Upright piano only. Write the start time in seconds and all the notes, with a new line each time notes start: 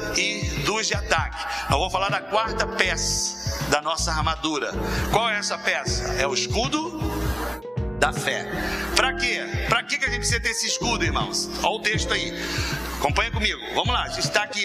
Already playing: F3 D4 E4 C5
1.72 F5
1.94 E5
2.08 D5
2.34 C5
2.45 G3 A#3 F4
2.50 A4
4.71 G3 A#3 F4
4.77 A4
5.85 A#2 G#3 A#3
5.90 B2 F#4
7.76 B2 G#3 A#3
7.81 F#4
8.52 F3 G#3 D#4
8.58 F4
8.64 G4
10.81 F3 G#3 D#4
10.86 F4
11.93 F3 D4 E4
11.99 B4
12.05 C5
13.87 F5
14.10 E5
14.24 D5